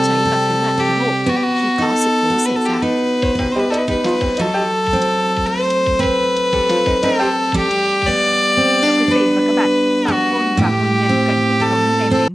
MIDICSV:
0, 0, Header, 1, 3, 480
1, 0, Start_track
1, 0, Tempo, 1013514
1, 609, Time_signature, 6, 3, 24, 8
1, 1094, Tempo, 1050788
1, 3494, Tempo, 1011804
1, 5732, End_track
2, 0, Start_track
2, 0, Title_t, "Fiddle"
2, 0, Program_c, 0, 110
2, 0, Note_on_c, 0, 69, 75
2, 376, Note_on_c, 0, 67, 68
2, 383, Note_off_c, 0, 69, 0
2, 611, Note_on_c, 0, 66, 68
2, 618, Note_off_c, 0, 67, 0
2, 645, Note_on_c, 0, 67, 55
2, 652, Note_off_c, 0, 66, 0
2, 678, Note_on_c, 0, 66, 69
2, 685, Note_off_c, 0, 67, 0
2, 861, Note_on_c, 0, 69, 77
2, 868, Note_off_c, 0, 66, 0
2, 1162, Note_on_c, 0, 71, 54
2, 1168, Note_off_c, 0, 69, 0
2, 1207, Note_on_c, 0, 69, 58
2, 1214, Note_off_c, 0, 71, 0
2, 1251, Note_on_c, 0, 67, 55
2, 1258, Note_off_c, 0, 69, 0
2, 1289, Note_on_c, 0, 69, 50
2, 1296, Note_off_c, 0, 67, 0
2, 1326, Note_on_c, 0, 71, 65
2, 1333, Note_off_c, 0, 69, 0
2, 1646, Note_on_c, 0, 72, 49
2, 1653, Note_off_c, 0, 71, 0
2, 1682, Note_on_c, 0, 71, 54
2, 1689, Note_off_c, 0, 72, 0
2, 1733, Note_on_c, 0, 69, 43
2, 1740, Note_off_c, 0, 71, 0
2, 1764, Note_on_c, 0, 71, 52
2, 1771, Note_off_c, 0, 69, 0
2, 1808, Note_off_c, 0, 71, 0
2, 1816, Note_on_c, 0, 71, 59
2, 2054, Note_on_c, 0, 69, 68
2, 2061, Note_off_c, 0, 71, 0
2, 2531, Note_on_c, 0, 72, 70
2, 2538, Note_off_c, 0, 69, 0
2, 2781, Note_on_c, 0, 71, 72
2, 2788, Note_off_c, 0, 72, 0
2, 3256, Note_on_c, 0, 69, 64
2, 3263, Note_off_c, 0, 71, 0
2, 3492, Note_off_c, 0, 69, 0
2, 3498, Note_on_c, 0, 67, 77
2, 3734, Note_on_c, 0, 74, 87
2, 3741, Note_off_c, 0, 67, 0
2, 4226, Note_on_c, 0, 71, 77
2, 4233, Note_off_c, 0, 74, 0
2, 4704, Note_on_c, 0, 66, 72
2, 4711, Note_off_c, 0, 71, 0
2, 4933, Note_on_c, 0, 67, 73
2, 4941, Note_off_c, 0, 66, 0
2, 5417, Note_on_c, 0, 69, 76
2, 5424, Note_off_c, 0, 67, 0
2, 5654, Note_off_c, 0, 69, 0
2, 5657, Note_on_c, 0, 69, 71
2, 5732, Note_off_c, 0, 69, 0
2, 5732, End_track
3, 0, Start_track
3, 0, Title_t, "Steel-string acoustic guitar"
3, 0, Program_c, 1, 25
3, 0, Note_on_c, 1, 48, 60
3, 0, Note_on_c, 1, 55, 47
3, 0, Note_on_c, 1, 60, 46
3, 0, Note_on_c, 1, 67, 37
3, 114, Note_off_c, 1, 67, 0
3, 120, Note_on_c, 1, 67, 46
3, 362, Note_off_c, 1, 55, 0
3, 367, Note_on_c, 1, 55, 44
3, 598, Note_on_c, 1, 59, 55
3, 599, Note_off_c, 1, 67, 0
3, 601, Note_on_c, 1, 71, 39
3, 607, Note_off_c, 1, 48, 0
3, 653, Note_off_c, 1, 60, 0
3, 656, Note_off_c, 1, 55, 0
3, 845, Note_on_c, 1, 63, 43
3, 1089, Note_on_c, 1, 66, 42
3, 1323, Note_off_c, 1, 63, 0
3, 1328, Note_on_c, 1, 63, 39
3, 1564, Note_off_c, 1, 71, 0
3, 1569, Note_on_c, 1, 71, 43
3, 1805, Note_off_c, 1, 63, 0
3, 1810, Note_on_c, 1, 63, 38
3, 2044, Note_off_c, 1, 59, 0
3, 2046, Note_off_c, 1, 71, 0
3, 2046, Note_on_c, 1, 54, 51
3, 2048, Note_on_c, 1, 69, 41
3, 2099, Note_off_c, 1, 63, 0
3, 2291, Note_on_c, 1, 60, 39
3, 2305, Note_off_c, 1, 66, 0
3, 2534, Note_on_c, 1, 57, 39
3, 2770, Note_off_c, 1, 60, 0
3, 2776, Note_on_c, 1, 60, 47
3, 3015, Note_off_c, 1, 69, 0
3, 3021, Note_on_c, 1, 69, 38
3, 3246, Note_off_c, 1, 60, 0
3, 3251, Note_on_c, 1, 60, 41
3, 3483, Note_off_c, 1, 54, 0
3, 3485, Note_off_c, 1, 69, 0
3, 3485, Note_on_c, 1, 55, 60
3, 3487, Note_on_c, 1, 67, 37
3, 3538, Note_off_c, 1, 60, 0
3, 3541, Note_off_c, 1, 57, 0
3, 3737, Note_on_c, 1, 59, 43
3, 3972, Note_on_c, 1, 60, 42
3, 4092, Note_off_c, 1, 60, 0
3, 4092, Note_on_c, 1, 62, 36
3, 4207, Note_off_c, 1, 59, 0
3, 4212, Note_on_c, 1, 59, 44
3, 4683, Note_off_c, 1, 59, 0
3, 4689, Note_on_c, 1, 59, 47
3, 4922, Note_on_c, 1, 45, 55
3, 4925, Note_off_c, 1, 67, 0
3, 4927, Note_on_c, 1, 67, 48
3, 4936, Note_off_c, 1, 55, 0
3, 4977, Note_off_c, 1, 59, 0
3, 4978, Note_off_c, 1, 62, 0
3, 5168, Note_on_c, 1, 60, 47
3, 5408, Note_on_c, 1, 57, 45
3, 5647, Note_off_c, 1, 60, 0
3, 5652, Note_on_c, 1, 60, 53
3, 5732, Note_off_c, 1, 45, 0
3, 5732, Note_off_c, 1, 57, 0
3, 5732, Note_off_c, 1, 60, 0
3, 5732, Note_off_c, 1, 67, 0
3, 5732, End_track
0, 0, End_of_file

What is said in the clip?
cháy và cứu nạn cứu hộ khi có sự cố xảy ra. Thưa quý vị và các bạn, tảo hôn và hôn nhân cận huyết thống đem đến